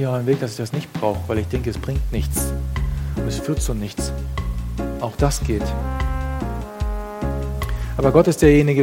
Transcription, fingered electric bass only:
2.17 C#2
2.37 C2
2.78 C#2
3.18 A#1
3.99 C2
4.39 A#1
5.42 C#2
5.61 C2
6.01 C#2
6.42 A#1
7.23 C2
7.63 A#1

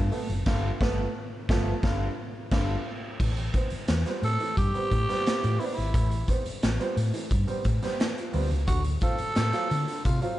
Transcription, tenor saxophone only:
4.24 A4
4.58 G4
5.60 E4
5.65 D4
5.73 E4
8.67 F#4
9.03 A4
10.05 F4

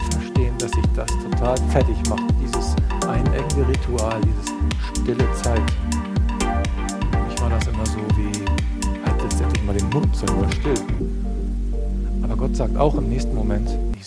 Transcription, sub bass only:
Already playing: D2
0.36 G2
0.73 D2
1.08 A#1
1.57 D2
2.53 G1
2.66 D2
2.78 D1
2.90 G1
3.15 G1
3.26 G1
3.50 D2
4.23 G2
4.60 D2
4.95 A#1
5.44 D2
6.40 G1
6.53 D2
6.65 D1
6.77 G1
7.02 G1
7.13 G1
7.37 D2
8.10 G2
8.47 D2
8.82 A#1
9.31 D2
10.28 G1
10.40 D2
10.52 D1
10.64 G1
10.89 G1
11.00 G1

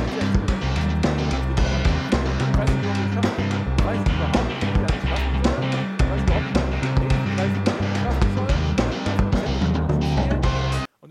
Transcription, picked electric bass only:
0.21 G2
0.63 C2
0.76 D#2
1.04 D2
1.31 C2
1.58 C2
1.85 D#2
2.13 C2
2.40 C3
2.82 G2
3.38 G2
3.66 C2
3.78 G2
4.06 D#2
4.35 A#1
4.62 G2
5.03 C2
5.17 C2
5.58 C3
6.00 C2
6.27 D#2
6.54 C2
6.82 C3
7.25 G2
7.80 G2
8.07 C2
8.22 G2
8.49 D#2
8.78 A#1
9.06 G2
9.48 C2
9.61 D#2
9.89 D2
10.16 C2
10.44 C2

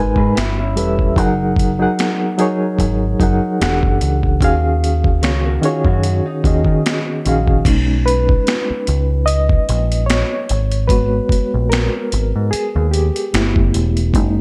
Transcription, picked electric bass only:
Already playing: G#1
0.17 G#2
0.37 G1
0.78 E1
1.17 F#1
2.80 G#1
3.21 F#1
3.62 E1
3.84 F#1
4.02 C#2
4.42 D#2
5.24 C#2
5.85 F#2
6.45 D#2
6.66 D#3
7.26 A#1
7.66 B1
8.70 muted picked electric bass stroke
8.88 C#2
9.69 A#1
10.51 G#1
11.30 muted picked electric bass stroke
11.54 A#1
12.13 G#1
12.36 G#2
12.53 muted picked electric bass stroke
12.76 D#2
13.34 G1
13.57 F#1
13.75 E1
14.15 F#1

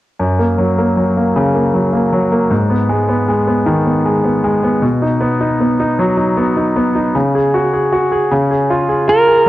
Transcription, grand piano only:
0.19 F#2
0.39 A#3
0.58 F#3
0.78 A#3
0.97 F#3
1.17 A#3
1.36 C#3
1.55 A#3
1.74 F#3
1.93 A#3
2.13 F#3
2.32 A#3
2.51 G#2
2.70 B3
2.89 G#3
3.08 B3
3.28 G#3
3.47 B3
3.66 D#3
3.86 B3
4.05 G#3
4.24 B3
4.44 G#3
4.63 B3
4.82 B2
5.02 D#4
5.21 B3
5.41 D#4
5.60 B3
5.80 D#4
5.99 F#3
6.17 D#4
6.37 B3
6.57 D#4
6.76 B3
6.95 D#4
7.15 C#3
7.35 G#4
7.54 F#4
7.73 G#4
7.92 F#4
8.12 G#4
8.31 C#3
8.51 G#4
8.70 F4
8.89 G#4
9.08 F4
9.27 G#4

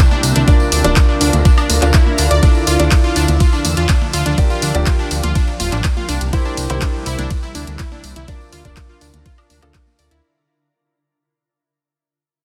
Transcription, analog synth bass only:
0.23 C2
0.36 C2
0.72 D2
0.84 D1
1.21 D2
1.33 D2
1.70 D2
1.82 D2
2.18 D2
2.31 D2
2.67 D2
2.80 D2
3.16 D2
3.28 D2
3.65 E2
3.77 E2
4.13 D2
4.26 D2
4.62 D2
4.75 D1
5.11 D2
5.23 D2
5.60 D1
5.72 A1
6.09 C2
6.21 C2
6.57 C2
6.70 C2
7.06 C2
7.19 C2
7.55 D2
7.67 D2
8.04 C2
8.16 C2
8.53 D2
8.65 D1
9.01 D2
9.14 D2
9.50 D2
9.63 D2
9.99 D2
10.11 D2

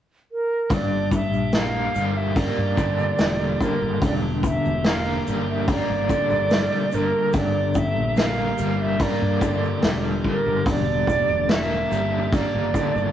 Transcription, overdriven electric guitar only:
0.71 G2
1.54 A#3
1.95 G3
2.36 A#3
2.77 D3
3.19 G3
3.62 D3
4.03 G2
4.86 A#3
5.27 G3
5.69 A#3
6.09 D3
6.52 G3
6.93 D3
7.34 G2
8.17 A#3
8.58 G3
8.99 A#3
9.40 D3
9.83 G3
10.26 D3
10.66 G2
11.51 A#3
11.93 G3
12.34 A#3
12.75 D3

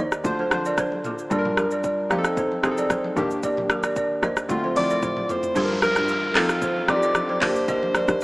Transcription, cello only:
0.00 D#2
0.25 D2
0.51 F2
1.31 G2
2.11 F2
2.64 C3
3.17 D#2
4.23 D#2
4.49 D2
4.76 F2
5.56 G2
5.96 G2
6.35 F2
6.89 F2
7.42 D#2
8.08 D#2

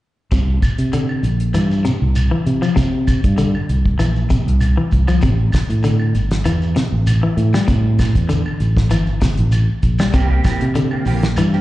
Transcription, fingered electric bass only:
0.32 C2
0.78 C3
1.23 A#1
1.54 G2
2.02 C2
2.46 C3
2.77 C3
3.24 G2
3.70 C2
4.00 A#1
4.46 C2
4.93 C2
5.23 A1
5.69 A2
6.15 G1
6.45 E2
6.92 A1
7.37 A2
7.69 A2
8.15 E2
8.60 A1
8.91 G1
9.39 A1
9.84 A#1
10.14 C2
10.62 C3
11.06 A#1
11.37 G2

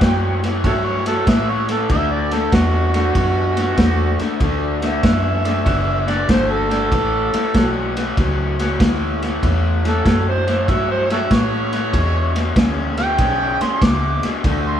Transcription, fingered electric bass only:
0.01 F#2
0.64 G2
1.27 A2
1.90 D2
2.53 E2
3.15 F#2
3.78 E2
4.21 muted fingered electric bass stroke
4.41 D2
5.04 F#2
5.66 F#1
6.29 G1
6.92 A1
7.34 muted fingered electric bass stroke
7.55 B1
8.18 C#2
8.80 D2
9.43 E2
10.06 F#2
10.68 G2
11.31 A2
11.94 E2
12.56 D2
13.19 B1
13.61 muted fingered electric bass stroke
13.82 C#2
14.24 muted fingered electric bass stroke
14.45 D2

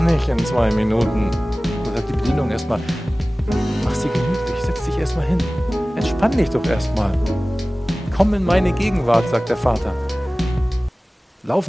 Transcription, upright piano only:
Already playing: G#3 C#4 D#4 F#4
0.98 G#3 A#3
1.03 C#4 E4
2.22 G3 B3
2.27 C#4 F#5
3.48 G#3 B3
3.53 D#4 F#4
5.68 A#3 B3 D#4 G#4
5.97 G#3 B3
6.02 E3 D#5
7.21 G#3 A#3
7.26 C#4 E4
8.47 A#2 C#4
8.51 D#4 F#4

